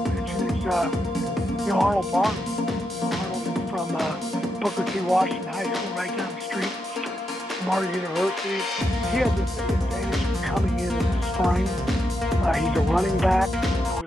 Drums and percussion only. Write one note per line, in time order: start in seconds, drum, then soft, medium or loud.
0.05 kick loud
0.05 closed hi-hat medium
0.17 closed hi-hat medium
0.27 open hi-hat loud
0.39 closed hi-hat medium
0.49 kick loud
0.49 closed hi-hat medium
0.61 closed hi-hat soft
0.71 open hi-hat loud
0.83 closed hi-hat medium
0.93 kick loud
0.93 closed hi-hat medium
1.05 closed hi-hat medium
1.15 open hi-hat loud
1.26 closed hi-hat medium
1.37 kick loud
1.37 open hi-hat medium
1.48 closed hi-hat medium
1.59 open hi-hat loud
1.70 closed hi-hat medium
1.81 kick loud
1.81 closed hi-hat medium
1.92 closed hi-hat medium
2.02 open hi-hat loud
2.14 closed hi-hat medium
2.24 kick loud
2.24 snare loud
2.24 closed hi-hat medium
2.36 closed hi-hat soft
2.46 open hi-hat loud
2.58 closed hi-hat soft
2.68 kick loud
2.68 snare medium
2.68 closed hi-hat medium
2.80 closed hi-hat medium
2.90 open hi-hat loud
3.02 open hi-hat medium
3.12 kick loud
3.12 snare loud
3.12 closed hi-hat medium
3.24 closed hi-hat medium
3.34 open hi-hat loud
3.45 closed hi-hat soft
3.56 kick loud
3.56 closed hi-hat medium
3.67 closed hi-hat medium
3.78 open hi-hat loud
3.89 closed hi-hat soft
3.99 kick loud
3.99 snare loud
3.99 closed hi-hat medium
4.11 closed hi-hat medium
4.21 open hi-hat loud
4.33 closed hi-hat medium
4.43 kick loud
4.43 closed hi-hat medium
4.55 closed hi-hat medium
4.65 snare medium
4.65 open hi-hat loud
4.77 closed hi-hat medium
4.87 kick loud
4.87 snare loud
4.87 open hi-hat medium
4.99 closed hi-hat soft
5.09 open hi-hat loud
5.21 closed hi-hat soft
5.31 kick loud
5.31 closed hi-hat medium
5.43 closed hi-hat medium
5.53 open hi-hat loud
5.64 closed hi-hat medium
5.75 kick loud
5.75 snare loud
5.75 closed hi-hat medium
5.86 closed hi-hat medium
5.97 open hi-hat loud
6.08 closed hi-hat medium
6.19 kick loud
6.19 snare medium
6.19 closed hi-hat medium
6.30 closed hi-hat medium
6.40 open hi-hat loud
6.52 open hi-hat medium
6.62 kick loud
6.62 snare loud
6.62 closed hi-hat medium
6.74 closed hi-hat medium
6.84 open hi-hat loud
6.96 closed hi-hat medium
7.06 kick loud
7.06 closed hi-hat loud
7.18 closed hi-hat medium
7.28 open hi-hat loud
7.40 closed hi-hat medium
7.50 kick loud
7.50 snare loud
7.50 closed hi-hat loud
7.62 closed hi-hat medium
7.72 open hi-hat loud
7.83 closed hi-hat medium
7.94 kick loud
7.94 closed hi-hat medium
8.05 closed hi-hat medium
8.16 snare medium
8.16 open hi-hat loud
8.27 closed hi-hat medium
8.38 kick loud
8.38 snare loud
8.38 open hi-hat medium
8.49 closed hi-hat medium
8.59 open hi-hat loud
8.71 closed hi-hat medium
8.81 kick loud
8.81 closed hi-hat loud
8.81 crash loud
8.81 shaker medium
8.93 closed hi-hat medium
9.03 open hi-hat loud
9.03 shaker medium
9.15 closed hi-hat medium
9.25 kick loud
9.25 snare loud
9.25 closed hi-hat loud
9.25 shaker medium
9.37 closed hi-hat medium
9.47 open hi-hat loud
9.47 shaker medium
9.59 closed hi-hat medium
9.69 kick loud
9.69 closed hi-hat loud
9.69 shaker medium
9.81 closed hi-hat medium
9.81 closed hi-hat soft
9.91 open hi-hat loud
9.91 shaker medium
10.02 snare soft
10.02 closed hi-hat medium
10.13 kick loud
10.13 snare loud
10.13 closed hi-hat loud
10.13 shaker medium
10.24 closed hi-hat medium
10.34 open hi-hat loud
10.34 shaker medium
10.46 closed hi-hat medium
10.57 kick loud
10.57 closed hi-hat loud
10.57 shaker medium
10.68 closed hi-hat medium
10.78 open hi-hat loud
10.78 shaker medium
10.90 closed hi-hat medium
11.00 kick loud
11.00 snare loud
11.00 closed hi-hat loud
11.00 shaker medium
11.12 closed hi-hat medium
11.22 snare soft
11.22 open hi-hat loud
11.22 shaker medium
11.34 closed hi-hat medium
11.44 kick loud
11.44 closed hi-hat loud
11.44 open hi-hat medium
11.56 closed hi-hat soft
11.56 closed hi-hat medium
11.66 open hi-hat loud
11.66 shaker medium
11.78 closed hi-hat medium
11.88 kick loud
11.88 snare loud
11.88 open hi-hat medium
11.88 shaker medium
12.00 closed hi-hat medium
12.10 open hi-hat loud
12.10 shaker medium
12.21 closed hi-hat medium
12.31 kick loud
12.31 closed hi-hat loud
12.31 shaker medium
12.43 closed hi-hat medium
12.54 open hi-hat loud
12.54 shaker medium
12.65 closed hi-hat medium
12.75 kick loud
12.75 snare loud
12.75 closed hi-hat loud
12.75 shaker medium
12.87 closed hi-hat medium
12.97 open hi-hat loud
12.97 shaker medium
13.09 closed hi-hat medium
13.19 kick loud
13.19 closed hi-hat loud
13.19 shaker medium
13.31 closed hi-hat medium
13.31 closed hi-hat soft
13.41 open hi-hat loud
13.41 shaker medium
13.52 snare soft
13.52 closed hi-hat medium
13.63 kick loud
13.63 snare loud
13.63 closed hi-hat loud
13.63 shaker medium
13.75 closed hi-hat medium
13.85 open hi-hat loud
13.85 shaker medium
13.97 closed hi-hat medium